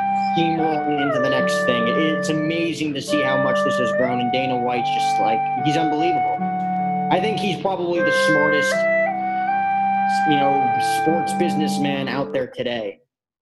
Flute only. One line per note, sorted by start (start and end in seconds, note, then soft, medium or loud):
0.00 0.57 G5 medium
0.58 0.65 F#5 medium
0.63 0.74 G5 medium
0.72 1.00 F#5 medium
0.98 2.65 D5 medium
3.08 3.95 D5 medium
3.94 4.78 F#5 medium
4.77 5.50 G5 medium
5.50 5.59 G5 medium
5.58 5.97 F#5 medium
5.98 6.36 F#5 medium
6.40 7.54 F#5 medium
7.96 8.73 C5 medium
8.72 9.08 E5 medium
9.06 9.12 G5 medium
9.11 9.49 F#5 medium
9.48 11.92 G5 medium